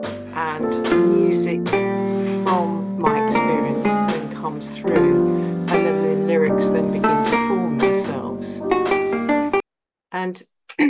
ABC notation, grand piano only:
X:1
M:4/4
L:1/8
Q:"Swing" 1/4=75
K:Gm
V:1 name="Grand piano"
d [B,,CFA]6- [B,,CFA] | [_A,CDF]4 [G,=B,DF]4 | [B,,DEG]4- [B,,DEG] [EFG]3 |]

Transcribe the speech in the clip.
and music from my experience then comes through, and then the lyrics then begin to form themselves. And